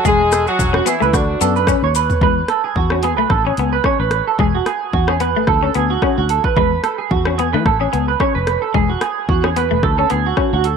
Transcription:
0.05 E1 G#3 G#4, kick, maracas
0.20 G#4
0.32 A4, cross-stick, closed hi-hat, maracas
0.47 F#3 F#4 G#4, maracas
0.59 E1, kick, maracas
0.73 C#4 F#4, cross-stick
0.86 E3 B3 E4 G#4, closed hi-hat, maracas
1.00 C#2 A3 B4, maracas
1.13 D2 D3 D4 F#4, kick, cross-stick, maracas
1.41 F#2 B3 A4, closed hi-hat, maracas
1.56 B4, maracas
1.67 C#4, kick, cross-stick, maracas
1.82 D#2 C#5
1.95 B4, closed hi-hat, maracas
2.10 floor tom, maracas
2.21 E2 G#3 B4, kick
2.48 A4, cross-stick, closed hi-hat
2.64 G#4
2.76 E2 F#4, kick
2.90 C#4, cross-stick
3.03 B3 G#4, closed hi-hat
3.17 B1 A3 B4
3.30 A1 A4, kick, cross-stick
3.45 C#4 G#4
3.57 C#2 B3, closed hi-hat
3.73 B4
3.84 C#4 C#5, kick, cross-stick
4.00 A1 B4
4.11 cross-stick, closed hi-hat
4.27 A4
4.39 E1 G#3 G#4, kick
4.55 F#4
4.66 G#4, cross-stick, closed hi-hat
4.93 E2 F#4, kick
5.08 C#4 G#4, cross-stick
5.20 B3 B4, closed hi-hat
5.35 A1 A3
5.47 D2 A4, kick, cross-stick
5.63 C#4 A4
5.74 D2 B3 G#4, closed hi-hat
5.90 F#4
6.02 C#4, kick, cross-stick
6.18 D2 F#4
6.29 A4, closed hi-hat
6.44 B4, kick
6.57 E2 G#3 B4, kick
6.84 A4, cross-stick, closed hi-hat
6.98 G#4
7.11 E2 F#4, kick
7.25 C#4, cross-stick
7.38 B3 G#4, closed hi-hat
7.53 E3 A3 B4
7.65 A1 A4, kick, cross-stick
7.80 C#4 G#4
7.93 C#2 B3, closed hi-hat
8.08 B4
8.20 C#4 C#5, kick, cross-stick
8.35 F1 B4
8.47 cross-stick, closed hi-hat
8.62 A4
8.74 E1 G#3 G#4, kick
8.90 F#4
9.01 G#4, cross-stick, closed hi-hat
9.29 E2 F#4, kick
9.44 C#4 G#4, cross-stick
9.56 B3 B4, closed hi-hat
9.71 E1 A3
9.83 D2 A4, kick, cross-stick
9.98 C#4 A4
10.10 D2 B3 G#4, closed hi-hat
10.26 F#4
10.37 C#4, kick, cross-stick
10.53 D2 F#4
10.64 A4, closed hi-hat

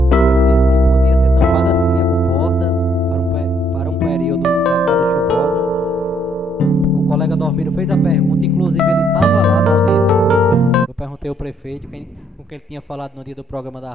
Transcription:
Already playing: C2 C3 F4 A4 C5
0.11 C2 C3 C4 E4 G4 A#4 E5
1.41 F2 C4 E4 F4 A4 E5
4.01 F3 C4 E4
4.45 D5
4.66 C5
4.88 A#4
5.30 A4
6.60 D3 F#3 C4
7.91 D3 F#3 C4
8.80 E5
9.20 G2 F3 A#3 D5
9.44 C5
9.66 A#4
9.88 G4
10.09 A4
10.30 A#4
10.52 C3 F3 A#3
10.74 C5

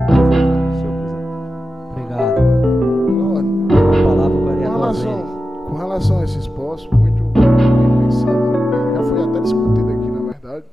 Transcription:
Already playing: E5 F5 G5 A5
0.08 C2 E3 C4
0.13 E4 B4
2.19 G4 E5
2.37 B1 E4 C5
2.64 C4 A4
2.82 B3 G4
3.08 G3 E4
3.70 F#3 D4 E4
3.74 F#1 A4 A#4
6.01 G1
6.92 A1
7.35 B1 B2 A3 D4
7.41 E4 C#5
8.27 F#4 D5
8.54 E4 C#5
8.72 D4 B4
8.99 C#4 A4
9.17 E4
9.45 A3 F#4
9.66 A1

